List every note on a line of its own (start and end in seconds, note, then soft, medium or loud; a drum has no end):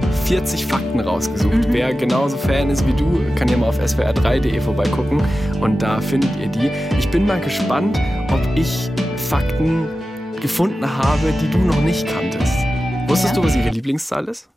0.00 1.36 D2 medium
0.00 0.37 D3 medium
0.00 0.33 F#3 medium
0.00 0.37 A3 medium
0.00 0.34 A3 medium
0.00 2.45 D4 medium
0.00 0.35 D4 medium
0.00 1.41 F#4 medium
0.00 0.36 A4 medium
0.00 kick loud
0.00 closed hi-hat medium
0.34 0.53 F#3 medium
0.34 0.53 A3 medium
0.34 0.54 D4 medium
0.34 0.53 A4 medium
0.54 0.69 A3 soft
0.54 0.70 D4 medium
0.54 0.70 A4 medium
0.69 1.05 D3 medium
0.69 1.04 F#3 medium
0.69 1.05 A3 medium
0.69 1.05 D4 medium
0.69 1.06 A4 medium
0.69 snare loud
0.69 closed hi-hat medium
1.05 1.23 F#3 medium
1.05 1.24 A3 medium
1.05 1.23 D4 medium
1.05 1.20 A4 medium
1.22 1.58 A3 soft
1.22 1.57 D4 soft
1.22 1.56 A4 medium
1.22 snare soft
1.40 2.40 D3 medium
1.40 3.13 F#4 medium
1.40 kick loud
1.40 closed hi-hat medium
1.57 1.74 A3 soft
1.57 1.75 D4 medium
1.57 1.75 A4 medium
1.74 2.08 F#3 medium
1.74 2.08 A3 medium
1.74 2.09 D4 medium
1.74 2.09 A4 medium
2.08 2.61 D3 medium
2.08 2.61 F#3 medium
2.08 2.61 A3 medium
2.08 2.61 D4 medium
2.08 2.59 A4 medium
2.08 snare medium
2.08 closed hi-hat medium
2.44 2.76 F#2 medium
2.44 5.95 D4 medium
2.44 kick medium
2.60 2.77 A3 soft
2.60 2.77 D4 medium
2.60 2.77 A4 medium
2.77 4.12 C#2 medium
2.77 3.47 D3 medium
2.77 3.11 F#3 medium
2.77 3.13 A3 medium
2.77 3.13 D4 medium
2.77 3.13 A4 medium
2.77 kick loud
2.77 closed hi-hat medium
3.12 3.30 F#3 medium
3.12 3.30 A3 medium
3.12 3.29 D4 medium
3.12 3.28 A4 medium
3.29 3.48 A3 soft
3.29 3.47 D4 medium
3.29 3.47 A4 medium
3.48 4.84 D3 medium
3.48 3.80 F#3 medium
3.48 3.81 A3 medium
3.48 3.82 D4 loud
3.48 3.82 A4 loud
3.48 snare loud
3.48 closed hi-hat medium
3.81 3.99 F#3 medium
3.81 3.99 A3 medium
3.81 3.99 D4 medium
3.81 3.98 A4 medium
3.99 4.34 A3 soft
3.99 4.33 D4 medium
3.99 4.31 A4 medium
4.16 5.15 C#2 loud
4.16 5.20 F#4 medium
4.16 kick loud
4.16 closed hi-hat medium
4.33 4.48 A3 soft
4.33 4.50 D4 medium
4.33 4.50 A4 medium
4.49 4.84 F#3 medium
4.49 4.84 A3 medium
4.49 4.84 D4 medium
4.49 4.85 A4 medium
4.85 5.19 D3 medium
4.85 5.19 F#3 medium
4.85 5.19 A3 medium
4.85 5.19 D4 medium
4.85 5.19 A4 medium
4.85 snare medium
4.85 closed hi-hat medium
5.19 5.51 G1 medium
5.19 5.85 G3 medium
5.19 5.87 B3 medium
5.19 5.88 D4 medium
5.19 5.88 A4 medium
5.19 kick loud
5.51 6.86 G1 medium
5.51 closed hi-hat medium
5.55 6.21 G3 medium
5.86 6.04 G3 medium
5.86 6.05 B3 medium
5.86 6.05 D4 medium
5.86 6.04 A4 medium
6.05 6.23 B3 soft
6.05 6.23 D4 soft
6.05 6.22 A4 medium
6.22 6.39 G3 medium
6.22 6.40 B3 medium
6.22 6.40 D4 medium
6.22 6.39 A4 medium
6.22 snare loud
6.22 closed hi-hat medium
6.40 6.56 B3 soft
6.40 6.57 D4 soft
6.40 6.57 A4 soft
6.56 7.08 G3 medium
6.56 7.08 B3 medium
6.56 7.08 D4 medium
6.56 7.07 A4 medium
6.56 6.90 D5 medium
6.91 7.90 G2 medium
6.91 8.33 A4 medium
6.91 7.26 D5 medium
6.91 kick loud
6.91 closed hi-hat medium
7.08 7.26 B3 soft
7.08 7.26 D4 soft
7.08 7.25 A4 medium
7.26 7.60 G3 medium
7.26 7.60 B3 medium
7.26 7.61 D4 medium
7.26 7.61 A4 medium
7.26 7.44 D5 medium
7.43 7.94 E5 medium
7.59 8.12 G3 medium
7.59 8.12 B3 medium
7.59 8.12 D4 medium
7.59 8.11 A4 medium
7.59 snare medium
7.59 closed hi-hat medium
7.94 8.27 A1 medium
7.94 8.29 D4 medium
7.94 8.30 F#5 loud
7.94 kick medium
8.12 8.29 B3 soft
8.12 8.28 D4 soft
8.12 8.29 A4 medium
8.28 9.62 B1 medium
8.28 8.63 B2 medium
8.28 8.61 F#3 medium
8.28 8.62 A3 medium
8.28 8.63 D4 medium
8.28 8.64 A4 medium
8.28 8.98 E5 medium
8.28 kick loud
8.28 closed hi-hat medium
8.62 8.80 F#3 soft
8.62 8.80 A3 medium
8.62 8.78 D4 medium
8.62 8.77 A4 medium
8.78 8.96 A3 soft
8.78 8.96 D4 medium
8.78 8.96 A4 soft
8.96 9.14 B2 medium
8.96 9.14 F#3 medium
8.96 9.14 A3 medium
8.96 9.14 D4 medium
8.96 9.12 A4 medium
8.96 9.33 D5 medium
8.96 snare loud
8.96 closed hi-hat medium
9.13 9.31 A3 soft
9.13 9.32 D4 soft
9.13 9.31 A4 medium
9.31 9.65 F#3 medium
9.31 9.64 A3 medium
9.31 9.66 D4 medium
9.31 9.66 A4 medium
9.31 10.66 B4 medium
9.31 kick medium
9.65 11.03 A2 medium
9.65 9.83 A3 medium
9.65 9.82 B3 medium
9.65 9.82 E4 medium
9.65 9.80 A4 medium
9.81 9.99 B3 soft
9.81 10.00 E4 soft
9.81 9.99 A4 medium
9.99 10.32 A3 medium
9.99 10.32 B3 medium
9.99 10.33 E4 medium
9.99 10.33 A4 medium
10.33 10.85 A3 medium
10.33 10.85 B3 medium
10.33 10.85 E4 medium
10.33 10.83 A4 medium
10.37 11.04 E3 medium
10.69 11.03 B3 medium
10.84 11.03 B3 soft
10.84 11.03 E4 medium
10.84 11.02 A4 medium
11.02 11.52 A1 medium
11.02 11.37 A2 medium
11.02 11.37 D3 loud
11.02 11.35 E3 medium
11.02 11.36 A3 loud
11.02 11.37 E4 medium
11.02 11.37 A4 loud
11.02 kick loud
11.02 closed hi-hat medium
11.02 crash loud
11.36 11.54 E3 medium
11.36 11.53 A3 medium
11.36 11.53 E4 medium
11.36 11.52 A4 medium
11.53 12.36 A2 medium
11.53 11.69 E3 soft
11.53 11.70 A3 soft
11.53 11.69 E4 soft
11.53 11.70 A4 medium
11.53 kick medium
11.69 12.05 A2 medium
11.69 12.05 D3 medium
11.69 12.03 E3 medium
11.69 12.04 A3 medium
11.69 12.05 E4 medium
11.69 12.06 A4 medium
11.69 12.08 D5 medium
11.69 snare loud
11.69 closed hi-hat medium
12.05 12.39 A2 medium
12.05 12.39 D3 medium
12.05 12.22 E3 medium
12.05 12.23 A3 medium
12.05 12.21 E4 medium
12.05 12.20 A4 medium
12.05 12.42 E5 loud
12.21 12.39 E3 soft
12.21 12.39 A3 soft
12.21 12.40 E4 soft
12.21 12.39 A4 soft
12.39 13.39 B1 medium
12.39 12.74 B2 medium
12.39 12.72 G3 medium
12.39 12.73 B3 medium
12.39 12.74 D4 medium
12.39 12.75 G4 medium
12.39 13.41 B4 medium
12.39 12.90 G5 loud
12.39 kick loud
12.39 closed hi-hat medium
12.73 12.91 G3 medium
12.73 12.91 B3 medium
12.73 12.92 D4 medium
12.73 12.91 G4 medium
12.90 13.09 D4 soft
12.90 13.09 G4 soft
12.90 13.08 F#5 loud
12.94 13.09 B3 soft
13.08 13.44 B2 medium
13.08 13.41 G3 medium
13.08 13.42 B3 medium
13.08 13.42 D4 medium
13.08 13.44 G4 medium
13.08 13.40 F#5 loud
13.08 snare medium
13.08 closed hi-hat medium
13.42 13.71 D2 medium
13.42 13.71 D3 loud
13.42 13.59 E3 medium
13.42 13.60 A3 medium
13.42 13.71 D4 loud
13.42 13.59 F#4 medium
13.42 13.71 D5 loud
13.42 13.71 F#5 medium
13.42 kick loud
13.60 13.71 A3 soft
13.60 13.71 D4 soft
13.60 13.71 F#4 medium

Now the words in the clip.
40 Fakten rausgesucht. Wer genauso Fan ist wie du, kann ja mal auf swr3.de vorbeigucken und da findet ihr die. Ich bin mal gespannt, ob ich Fakten gefunden habe, die du noch nicht kanntest. Wusstest Ja? du, was ihre Lieblingszahl ist?